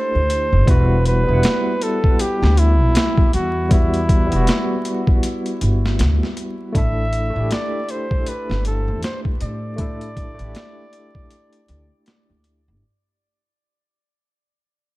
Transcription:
Already playing: A3 D4 E4 G4 C5
0.15 D2
0.30 closed hi-hat
0.53 G1
0.66 E1 G3 B3 E4 B4, kick, closed hi-hat
0.71 F#4
1.05 B4, closed hi-hat
1.23 G3 B3
1.29 E1 E4
1.33 F#5
1.43 snare, closed hi-hat
1.81 A4, closed hi-hat
2.04 kick
2.19 G4, closed hi-hat
2.42 D2, snare
2.57 E4, closed hi-hat
2.80 B1
2.95 snare, closed hi-hat
3.18 kick
3.33 E2 F#4, closed hi-hat
3.69 G3 B3 E4, kick, closed hi-hat
3.74 F#4
3.94 closed hi-hat
4.09 kick, closed hi-hat
4.26 G3 B3
4.32 E1 E4, closed hi-hat
4.36 F#4
4.47 snare, closed hi-hat
4.85 closed hi-hat
5.07 kick
5.23 closed hi-hat
5.46 closed hi-hat
5.61 G1, closed hi-hat
5.86 snare
5.99 D2, snare, closed hi-hat
6.23 snare
6.37 closed hi-hat
6.72 A1 A3 D4 E4, kick, closed hi-hat
6.77 A4 E5
7.13 closed hi-hat
7.30 A3 D4
7.36 A1 E4
7.40 G4
7.51 D5, snare, closed hi-hat
7.89 C5, closed hi-hat
8.11 kick
8.26 B4, closed hi-hat
8.50 G1, snare
8.65 A4, closed hi-hat
8.88 E2
9.03 C5, snare, closed hi-hat
9.25 kick
9.41 A2 D5, closed hi-hat
9.76 A3 D4 E4, kick, closed hi-hat
9.81 A4
10.01 closed hi-hat
10.17 kick, closed hi-hat
10.35 A3 D4
10.39 A1 E4, closed hi-hat
10.44 G4
10.55 snare, closed hi-hat
10.93 closed hi-hat
11.15 kick
11.30 closed hi-hat
11.53 closed hi-hat
11.68 D2, closed hi-hat
12.06 snare, closed hi-hat
12.30 D2
12.44 closed hi-hat
12.68 G1

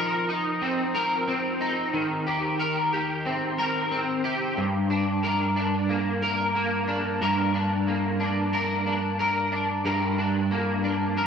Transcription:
Already playing: F3 C4 D#4 A#4
0.29 D#4
0.62 C4
0.95 A#4
1.28 C4
1.61 D#4
1.94 D#3
2.27 G4
2.59 A#4
2.93 G4
3.25 C4
3.58 A#4
3.91 C4
4.24 G4
4.57 G2
4.90 D4
5.23 A#4
5.56 D4
5.89 A#3
6.22 A#4
6.55 A#3
6.88 D4
7.21 G2 A#4
7.54 D4
7.87 A#3
8.20 D4
8.53 A#4
8.86 D4
9.19 A#4
9.52 D4
9.85 G2 A#4
10.18 D4
10.51 A#3
10.84 D4
11.17 A#4

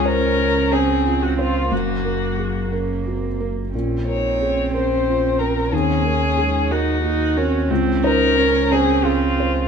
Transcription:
Already playing: C#2 C#4
0.05 A#4 C5
0.39 A#4
0.72 C4 G#4 C5
1.05 F4
1.22 F#4
1.38 F4 C5
1.71 F#1 F#2 A#3 F#4
2.05 A#4
2.39 G#4
2.71 C#4 A#4
3.06 C4 F#4
3.40 A#3 A#4
3.73 A#1 A#2 C4 C#4
4.07 D#4 A#4 C#5
4.40 C#4 G#4
4.73 A#4 C5
5.07 F4
5.39 A#4
5.72 D#2 C4 C#4 G#4
6.04 A#3 A#4
6.37 G#3 G#4
6.71 A#3 D#4 F#4 A#4
7.03 A#3 D#4 F#4
7.36 C4 C#4 A#4
7.69 C#2 C4 C#4
8.04 D#4 A#4 C5
8.37 C#4 A#4
8.71 C4 G#4 C5
9.04 F4 G#4
9.40 C5

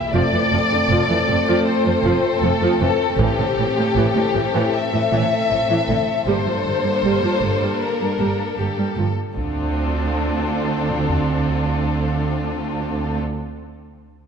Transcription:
Already playing: A#3 E4 G4 E5
0.14 F1 F2 F3 A3 C4 A4 D5
0.32 F2 E3
0.52 F1 F2 F3
0.72 F2 D3
0.90 F1 F2 F3
1.10 F2 E3
1.28 F1 F2 F3
1.48 F2 F3
1.66 C5
1.85 F2 F3
2.04 F1 F2 F3
2.42 F1 F2 F3 A4
2.61 F2 F3
2.80 F1 F2 E3 A4
3.18 A1 A2 E3 G4, taiko
3.39 A2 D3
3.57 A1 A2 E3
3.77 A2 C3
3.96 A1 A2 E3
4.15 A2 D3
4.34 A1 A2 E3
4.53 A2 E3
4.73 E5
4.93 A2 E3
5.11 A1 A2 E3
5.50 A1 A2 E3
5.69 A2 E3
5.88 A1 A2 D3
6.27 G1 G2 G3 A#3 D4 A4 C5
6.46 G2 F3
6.65 G1 G2 G3
6.84 G2 D3
7.03 G1 G2 G3
7.22 G2 F3
7.42 G1 G2 G3
7.61 G2 G3
7.81 A#4
8.00 G2 G3
8.19 G1 G2 G3
8.57 G1 G2 G3 G4
8.77 G2 G3
8.97 G1 G2 F3
9.35 D2 C4 D4 F4 A4, taiko
10.91 taiko mid
11.09 taiko low

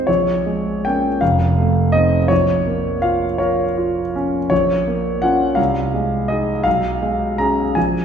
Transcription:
Already playing: G#3 C4 D#4 G#4 C5
0.07 A#1 C#5
0.46 G#3
0.85 A#3 C#4 G5
1.21 F1 F5
1.58 A3
1.92 C4 D#4 D#5
2.28 A#1 C#5
2.67 A#3
3.02 F4 F5
3.38 A#4 C#5
3.78 F4
4.16 C#4
4.50 A#1 C#5
4.87 A#3
5.22 C#4 F4 F#5
5.55 C2 F5
5.94 G#3
6.28 D#4 G#4 D#5
6.64 B1 F5
7.02 G#3
7.38 C#4 G#4 A#5
7.75 A#1 G#5

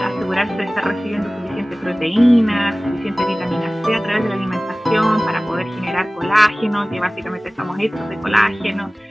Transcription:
Already playing: B2 F#3 B3 D4 C#5 C#6
0.00 B4 B5
0.16 F#2
0.34 A4 A5
0.49 F#3 B3 D4 G4 G5
0.67 A4 A5
0.83 F#2 A#3 A#4 A#5
1.16 F#3 C#4 E4
1.49 C#2
1.83 F#3 C#4 E4
2.16 F#2 A#3
2.50 F#3 C#4 E4
2.84 C#2
3.18 F#3 C#4 E4 B4 B5
3.51 E3 G4
3.84 G3 E4 D5 D6
4.18 B2
4.52 G3 E4 C5 C6
4.85 E3 G4 B4 B5
5.03 C5 C6
5.18 G3 E4 B4 B5
5.53 B2
5.87 G3 E4 G4 G5
6.21 D3 F#4 A4 A5
6.57 A3 F#4 A4
6.91 A2
7.24 A3 F#4 A4
7.58 D3 F#4
7.93 E2 E3
8.26 G2 G3
8.60 F#2 F#3

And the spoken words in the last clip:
asegurarse de estar recibiendo suficiente proteína, suficiente vitamina C a través de la alimentación para poder generar colágeno, que básicamente estamos hechos de colágeno.